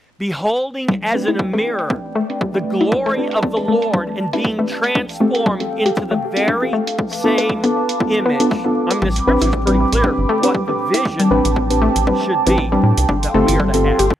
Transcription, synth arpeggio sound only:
0.88 G3
1.28 E4
1.53 A3
1.90 C4
2.15 A3
2.41 G3
2.81 E4
3.06 A3
3.43 C4
3.68 A3
3.93 G3
4.33 E4
4.59 A3
4.95 D4
5.20 A3
5.46 G3
5.86 G4
6.11 A3
6.48 D4
6.73 A3
6.99 A3
7.38 B4
7.64 B3
8.00 F4
8.26 B3
8.51 A3
8.91 B4
9.02 G3
9.41 E4
9.67 G3
10.04 C4
10.29 A3
10.54 G3
10.94 E4
11.19 G3
11.56 C4
11.82 A3
12.07 G3
12.47 E4
12.72 G3
13.09 D4
13.34 A3
13.60 G3
13.99 G4

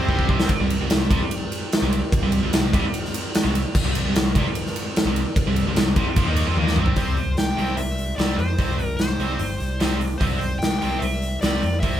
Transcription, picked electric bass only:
0.09 C2
0.29 C2
0.60 C2
0.80 C2
0.91 C2
1.11 C2
1.82 C2
2.22 C2
2.42 C2
2.52 C2
2.74 C2
3.45 C2
3.84 C2
4.04 C2
4.15 C2
4.35 C2
5.05 C2
5.46 C2
5.67 C2
5.77 C2
5.96 C2
6.17 A#1
6.27 D#2
6.47 F2
6.57 D#2
6.77 C2
6.97 C2
7.16 C2
7.37 C2
7.58 C2
7.77 C2
8.18 C2
8.37 F2
8.59 C2
8.78 C2
9.00 C2
9.19 C2
9.39 G1
9.60 C2
9.80 C2
10.21 C2
10.41 C2
10.62 C2
10.82 C2
11.02 C2
11.43 C2
11.63 F2
11.83 C2

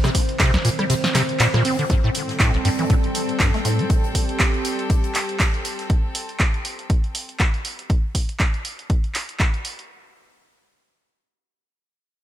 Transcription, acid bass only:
0.04 C3
0.40 C3
0.54 C2
0.65 A#2
0.79 G3
0.90 C3
1.15 C3
1.40 A#2
1.54 A#2
1.65 C4
1.79 D3
1.90 A2
2.04 A2
2.40 A2
2.54 A1
2.65 G2
2.79 E3
2.90 A2
3.40 G2
3.54 A3
3.65 A2
3.79 A3

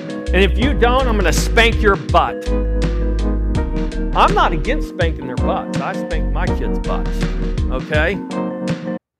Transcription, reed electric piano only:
Already playing: G#3 B3 D#4 C#5
0.62 G#3 B3 D#4
2.46 G#3 B3 D#4 B4
3.19 G#3 B3 D#4
3.55 F#3 A#3 D#4 A#4
5.37 F#3 A#3 D#4 C5
6.47 F#3 A#3 D#4 A#4
8.30 F#3 A#3 D#4 C5

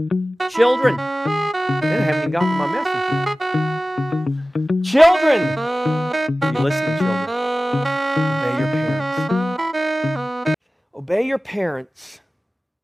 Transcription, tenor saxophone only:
0.40 F#4
0.55 E4
0.98 C#4
1.27 G#4
1.54 F#4
1.81 D#4
2.12 D#4
2.40 E4
2.85 F#4
3.26 G#4
3.41 F#4
4.99 E4
5.14 D#4
5.57 B3
6.13 D#4
6.42 C#4
6.55 B3
6.70 D#4
7.00 C#4
7.27 B3
7.85 C#4
8.58 D#4
9.00 C#4
9.29 B3
9.58 E4
9.73 D#4
10.16 B3
10.45 D#4

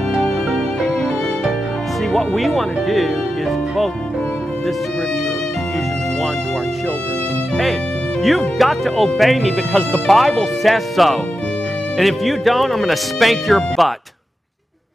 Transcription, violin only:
Already playing: G4
0.78 E4
1.10 A4
1.43 G4
1.76 F4
2.09 A#4
2.76 G4
3.44 F4
4.15 E4
4.49 C5
4.84 D#5
5.54 F5
6.86 E5
7.51 D5
8.14 C5
8.47 A#4
8.79 C5
9.41 E5
10.05 D5
10.72 A#4
11.41 D5
12.11 C5
12.46 C5
12.81 D#5
13.48 F5

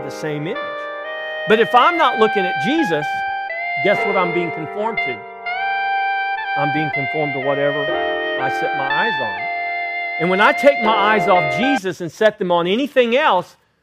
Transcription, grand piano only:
Already playing: G#3 D#4 G4 A#4 C5
3.94 G3 G4 A4
3.99 A#4 F5
7.88 F3 D#4 G4
7.93 A4 F5
10.84 F3 D#4 G4 A4 C5 A5
11.12 F5
11.35 D#5

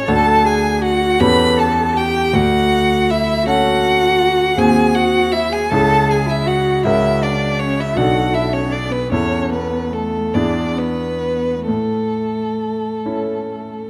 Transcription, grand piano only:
0.08 D2 D4 F#4 A4
1.20 E2 C#4 G4 A4
2.33 D2
3.47 C#4 F#4 A4
4.57 D#2 C4 F#4 G#4
5.72 C#2 C#4 E4 G#4
6.85 C#2 C#4 F#4 A#4
7.96 B1 D4 F#4 A4
9.12 E2 C#4 E4 A4
10.35 E2 D4 E4 G#4
11.68 A2
13.06 C#4 E4 A4

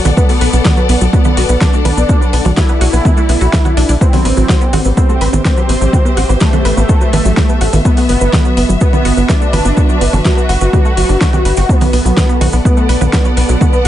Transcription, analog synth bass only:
0.05 B1
0.41 B1
0.53 B1
0.89 B1
1.01 B1
1.37 B1
1.49 B1
1.85 B1
1.97 B1
2.33 B1
2.45 B1
2.81 B1
2.93 B1
3.29 B1
3.41 B1
3.77 B1
3.89 B1
4.25 A1
4.37 A1
4.73 A1
4.85 A1
5.21 A1
5.33 A1
5.69 A1
5.81 A1
6.17 A1
6.29 A1
6.65 A1
6.77 A1
7.13 A1
7.25 A1
7.61 A1
7.73 A1
8.09 G1
8.21 G1
8.57 G1
8.69 G1
9.05 G1
9.17 G1
9.53 G1
9.65 G1
10.01 G1
10.13 G1
10.49 G1
10.61 G1
10.97 G1
11.09 G1
11.45 G1
11.57 G1
11.93 B1
12.05 B1
12.41 B1
12.53 B1
12.89 B1
13.01 B1
13.37 B1
13.49 B1

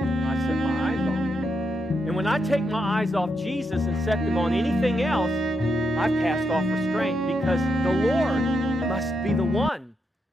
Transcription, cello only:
0.03 C4
1.43 A#3
1.91 G#3
3.75 A#3
5.13 D#4
5.62 D#4
6.98 C#4
7.43 C4
8.82 A#3
9.28 G#3

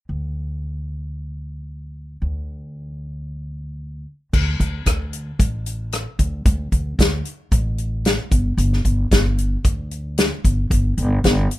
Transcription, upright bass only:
0.09 D2
2.22 D2
4.33 D2
4.60 D2
4.86 D2
5.39 A1
6.19 D2
6.46 D2
6.72 D2
6.99 D2
7.52 A1
8.31 G1
8.57 G1
8.85 G1
9.11 G1
9.64 D2
10.45 G1
10.70 G1
10.97 G1
11.24 G1

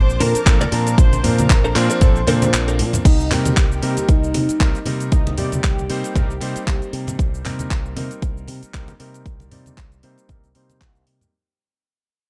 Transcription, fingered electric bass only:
Already playing: A#1
0.21 A#2
0.35 muted fingered electric bass stroke
0.46 A#1
0.72 A#2
0.98 A#1
1.24 A#2
1.50 A#1
1.76 A#2
2.01 A#1
2.27 A#2
2.53 A#1
2.79 A#2
3.05 C2
3.31 C3
3.57 C2
3.83 C3
4.09 C2
4.34 C3
4.49 muted fingered electric bass stroke
4.60 C2
4.86 C3
5.12 C2
5.38 C3
5.64 C2
5.90 C3
6.16 C2
6.41 C3
6.56 muted fingered electric bass stroke
6.67 C2
6.93 C3
7.19 C2
7.45 C3
7.71 C2
7.96 C3
8.22 C2
8.48 C3
8.63 muted fingered electric bass stroke
8.74 C2
9.00 C3
9.26 C2
9.52 C3
9.77 C2
10.04 C3
10.29 C2
10.55 C3
10.81 C2
11.07 C3

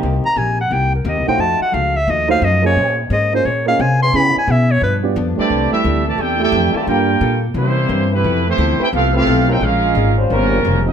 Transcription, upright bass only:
0.03 C2
0.25 muted upright bass stroke
0.36 A#1
0.71 C2
1.05 D#2
1.17 C2
1.28 A#1
1.38 F2
1.60 muted upright bass stroke
1.74 C#2
2.08 D#2
2.42 F#2
2.76 A#2
3.10 G#2
3.45 A#2
3.79 C3
4.14 C#3
4.36 muted upright bass stroke
4.48 B2
4.82 G2
5.16 F2
5.38 muted upright bass stroke
5.50 C2
5.72 muted upright bass stroke
5.85 D2
6.18 E2
6.52 F2
6.74 muted upright bass stroke
6.87 G2
7.21 A#2
7.54 C3
7.89 G2
8.24 F2
8.58 D2
8.80 muted upright bass stroke
8.93 C2
9.27 B1
9.61 A#1
9.95 G#1
10.30 G1
10.64 F1

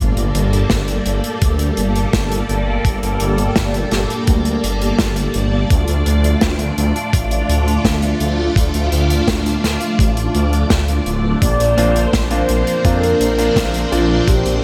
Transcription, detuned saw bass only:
0.00 G1
0.17 G1
0.34 G1
0.70 G1
1.06 G1
1.42 D2
1.78 G1
2.13 G1
2.49 G1
2.85 G1
3.03 G1
3.20 G1
3.56 G1
3.92 G1
4.28 D2
4.63 G1
4.99 G1
5.35 G1
5.71 D2
5.88 D2
6.06 D2
6.42 D2
6.78 D2
7.13 A1
7.49 D2
7.85 D2
8.20 D2
8.56 D2
8.74 D2
8.92 D2
9.28 D2
9.64 D2
9.99 A1
10.35 D2
10.70 D2
11.06 D1
11.42 A#1
11.60 A#1
11.77 A#1
12.13 A#1
12.49 A#1
12.85 F2
13.20 A#1
13.56 A#1
13.92 A#1
14.28 A#1
14.45 A#1

